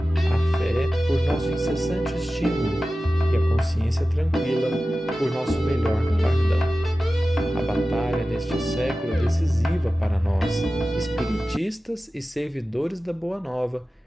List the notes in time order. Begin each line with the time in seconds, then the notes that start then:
Already playing: E3 B3 D4 G4
0.00 E2, darbuka tek
0.17 G4, darbuka tek
0.39 darbuka tek
0.54 E1, darbuka tek
0.77 darbuka tek
0.92 B4, darbuka tek
1.13 darbuka tek
1.30 B1 E3 B3 D4 G4, darbuka tek
1.53 darbuka tek
1.67 E3 B3 D4 G4, darbuka tek
1.91 darbuka tek
2.06 darbuka tek
2.28 darbuka tek
2.42 E3 B3 D4 G4 A4, darbuka tek
2.67 darbuka tek
2.82 G4, darbuka tek
3.04 E2, darbuka tek
3.21 darbuka tek
3.42 darbuka tek
3.59 E1, darbuka tek
3.81 darbuka tek
3.97 darbuka tek
4.19 darbuka tek
4.33 E3 B3 D4 G4 B4, darbuka tek
4.56 darbuka tek
4.71 E3 B3 D4 G4, darbuka tek
4.93 darbuka tek
5.09 A4, darbuka tek
5.32 darbuka tek
5.47 E1 E3 B3 D4 G4, darbuka tek
5.70 darbuka tek
5.86 darbuka tek
6.07 E2, darbuka tek
6.19 A4
6.24 G4, darbuka tek
6.45 darbuka tek
6.61 E1, darbuka tek
6.84 A4, darbuka tek
7.00 B4, darbuka tek
7.22 darbuka tek
7.37 B1 E3 B3 D4 G4, darbuka tek
7.59 darbuka tek
7.75 E3 B3 D4 G4, darbuka tek
7.98 darbuka tek
8.13 darbuka tek
8.35 darbuka tek
8.50 E3 B3 D4 G4 D5, darbuka tek
8.74 darbuka tek
8.90 darbuka tek
9.11 E2, darbuka tek
9.26 darbuka tek
9.50 darbuka tek
9.65 E1, darbuka tek
9.87 darbuka tek
10.03 darbuka tek
10.26 darbuka tek
10.41 A1 E3 B3 D4 F#4 B4, darbuka tek
10.63 B1 E3 B3 D4 A4, darbuka tek
10.80 B1, darbuka tek
11.02 darbuka tek
11.18 A4, darbuka tek
11.40 darbuka tek
11.54 D3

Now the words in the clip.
a fé por nosso incessante estímulo e a consciência tranquila por nosso melhor galardão. A batalha neste século é decisiva para nós, espiritistas e servidores da Boa Nova,